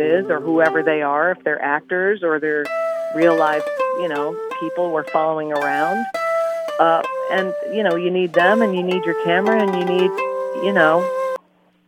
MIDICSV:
0, 0, Header, 1, 4, 480
1, 0, Start_track
1, 0, Tempo, 738007
1, 42, Time_signature, 4, 2, 24, 8
1, 3403, Tempo, 703400
1, 6283, Tempo, 723764
1, 7549, End_track
2, 0, Start_track
2, 0, Title_t, "Pipa"
2, 0, Program_c, 0, 105
2, 425, Note_on_c, 0, 67, 73
2, 613, Note_off_c, 0, 67, 0
2, 1725, Note_on_c, 0, 76, 76
2, 1946, Note_off_c, 0, 76, 0
2, 1946, Note_on_c, 0, 74, 76
2, 2067, Note_off_c, 0, 74, 0
2, 2094, Note_on_c, 0, 74, 75
2, 2140, Note_off_c, 0, 74, 0
2, 2149, Note_on_c, 0, 74, 54
2, 2188, Note_off_c, 0, 74, 0
2, 2196, Note_on_c, 0, 74, 63
2, 2240, Note_off_c, 0, 74, 0
2, 2254, Note_on_c, 0, 74, 55
2, 2286, Note_off_c, 0, 74, 0
2, 2294, Note_on_c, 0, 74, 59
2, 2333, Note_off_c, 0, 74, 0
2, 2341, Note_on_c, 0, 74, 55
2, 2376, Note_off_c, 0, 74, 0
2, 2384, Note_on_c, 0, 74, 59
2, 2431, Note_off_c, 0, 74, 0
2, 2468, Note_on_c, 0, 72, 66
2, 2684, Note_off_c, 0, 72, 0
2, 2701, Note_on_c, 0, 69, 62
2, 2919, Note_off_c, 0, 69, 0
2, 2934, Note_on_c, 0, 72, 61
2, 3262, Note_off_c, 0, 72, 0
2, 3299, Note_on_c, 0, 76, 65
2, 3403, Note_off_c, 0, 76, 0
2, 3623, Note_on_c, 0, 81, 66
2, 3659, Note_off_c, 0, 81, 0
2, 3664, Note_on_c, 0, 79, 80
2, 3994, Note_off_c, 0, 79, 0
2, 4025, Note_on_c, 0, 76, 75
2, 4355, Note_off_c, 0, 76, 0
2, 4392, Note_on_c, 0, 74, 68
2, 4608, Note_off_c, 0, 74, 0
2, 4636, Note_on_c, 0, 72, 66
2, 4850, Note_off_c, 0, 72, 0
2, 4867, Note_on_c, 0, 74, 66
2, 5195, Note_off_c, 0, 74, 0
2, 5228, Note_on_c, 0, 74, 63
2, 5332, Note_off_c, 0, 74, 0
2, 5523, Note_on_c, 0, 74, 67
2, 5557, Note_off_c, 0, 74, 0
2, 5560, Note_on_c, 0, 72, 82
2, 5895, Note_off_c, 0, 72, 0
2, 5914, Note_on_c, 0, 69, 76
2, 6253, Note_off_c, 0, 69, 0
2, 6290, Note_on_c, 0, 67, 68
2, 6318, Note_off_c, 0, 67, 0
2, 6326, Note_on_c, 0, 67, 50
2, 6370, Note_off_c, 0, 67, 0
2, 6378, Note_on_c, 0, 67, 56
2, 6423, Note_off_c, 0, 67, 0
2, 6431, Note_on_c, 0, 67, 50
2, 6460, Note_off_c, 0, 67, 0
2, 6468, Note_on_c, 0, 67, 54
2, 6512, Note_off_c, 0, 67, 0
2, 6520, Note_on_c, 0, 67, 52
2, 6552, Note_off_c, 0, 67, 0
2, 6560, Note_on_c, 0, 67, 58
2, 6610, Note_off_c, 0, 67, 0
2, 6638, Note_on_c, 0, 69, 64
2, 6751, Note_off_c, 0, 69, 0
2, 6766, Note_on_c, 0, 72, 66
2, 7549, Note_off_c, 0, 72, 0
2, 7549, End_track
3, 0, Start_track
3, 0, Title_t, "Xiao"
3, 0, Program_c, 1, 77
3, 12, Note_on_c, 1, 67, 55
3, 64, Note_on_c, 1, 69, 59
3, 74, Note_off_c, 1, 67, 0
3, 116, Note_on_c, 1, 67, 55
3, 126, Note_off_c, 1, 69, 0
3, 162, Note_on_c, 1, 69, 59
3, 172, Note_off_c, 1, 67, 0
3, 214, Note_on_c, 1, 67, 58
3, 223, Note_off_c, 1, 69, 0
3, 268, Note_on_c, 1, 69, 56
3, 278, Note_off_c, 1, 67, 0
3, 315, Note_on_c, 1, 67, 55
3, 325, Note_off_c, 1, 69, 0
3, 357, Note_on_c, 1, 69, 58
3, 367, Note_off_c, 1, 67, 0
3, 411, Note_on_c, 1, 67, 69
3, 420, Note_off_c, 1, 69, 0
3, 620, Note_off_c, 1, 67, 0
3, 1746, Note_on_c, 1, 76, 93
3, 2091, Note_on_c, 1, 74, 88
3, 2101, Note_off_c, 1, 76, 0
3, 2454, Note_on_c, 1, 72, 80
3, 2464, Note_off_c, 1, 74, 0
3, 2683, Note_on_c, 1, 69, 75
3, 2693, Note_off_c, 1, 72, 0
3, 2927, Note_on_c, 1, 72, 77
3, 2937, Note_off_c, 1, 69, 0
3, 3401, Note_off_c, 1, 72, 0
3, 3658, Note_on_c, 1, 79, 104
3, 3991, Note_off_c, 1, 79, 0
3, 4031, Note_on_c, 1, 76, 93
3, 4396, Note_on_c, 1, 74, 80
3, 4406, Note_off_c, 1, 76, 0
3, 4639, Note_on_c, 1, 72, 80
3, 4649, Note_off_c, 1, 74, 0
3, 4890, Note_on_c, 1, 74, 82
3, 4900, Note_off_c, 1, 72, 0
3, 5350, Note_off_c, 1, 74, 0
3, 5584, Note_on_c, 1, 72, 105
3, 5809, Note_off_c, 1, 72, 0
3, 5813, Note_on_c, 1, 81, 43
3, 5839, Note_off_c, 1, 81, 0
3, 5843, Note_on_c, 1, 79, 49
3, 5868, Note_off_c, 1, 79, 0
3, 5872, Note_on_c, 1, 76, 53
3, 5885, Note_on_c, 1, 74, 57
3, 5886, Note_off_c, 1, 76, 0
3, 5903, Note_off_c, 1, 74, 0
3, 5907, Note_on_c, 1, 72, 63
3, 5922, Note_on_c, 1, 69, 95
3, 5932, Note_off_c, 1, 72, 0
3, 6284, Note_on_c, 1, 67, 80
3, 6294, Note_off_c, 1, 69, 0
3, 6765, Note_on_c, 1, 72, 96
3, 6775, Note_off_c, 1, 67, 0
3, 7549, Note_off_c, 1, 72, 0
3, 7549, End_track
4, 0, Start_track
4, 0, Title_t, "Hammered dulcimer"
4, 0, Program_c, 2, 15
4, 0, Note_on_c, 2, 48, 64
4, 512, Note_off_c, 2, 48, 0
4, 6277, Note_on_c, 2, 55, 60
4, 7549, Note_off_c, 2, 55, 0
4, 7549, End_track
0, 0, End_of_file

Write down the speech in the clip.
is, or whoever they are, if they're actors or they're real life, you know, people we're following around. Uh, and, you know, you need them and you need your camera and you need, you know,